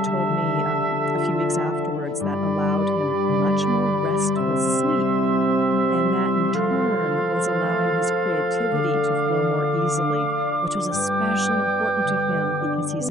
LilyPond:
<<
  \new Staff \with { instrumentName = "Flute" } { \time 4/4 \key d \dorian \tempo 4 = 110 a''2.~ a''8 r8 | b''1 | c'''1~ | c'''2.~ c'''8 r8 |
d'''1~ | d'''2.~ d'''8 r8 | }
  \new Staff \with { instrumentName = "Oboe" } { \time 4/4 \key d \dorian e''2.~ e''8 r8 | d''1 | e''1 | f''1~ |
f''2.~ f''8 r8 | g''2.~ g''8 r8 | }
  \new Staff \with { instrumentName = "Clarinet" } { \time 4/4 \key d \dorian g'2 f'4. r8 | g'1~ | g'1 | a'1~ |
a'2.~ a'8 r8 | b'2.~ b'8 r8 | }
  \new Staff \with { instrumentName = "Harp" } { \time 4/4 \key d \dorian <d c' cis' g' a' e''>8 f8 a'8 f'8 d'8 f8 a'8 e'8 | g,8 g8 b'8 d'8 d8 g8 b'8 d'8 | c8 g8 c''8 e'8 c'8 g8 c''8 e'8 | f8 f'8 a'8 c''8 a8 f'8 a'8 c''8 |
d8 a8 d''8 f'8 d'8 a8 d''8 f'8 | g,8 b8 d''8 g'8 d8 b8 d''8 g'8 | }
  \new Staff \with { instrumentName = "French horn section" } { \clef bass \time 4/4 \key d \dorian d1 | g1 | c'1 | f1 |
d1 | g2. d'8. b16 | }
>>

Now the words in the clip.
told me um, a few weeks afterwards that allowed him much more restful sleep. And that in turn was allowing his creativity to flow more easily, which was especially important to him because he's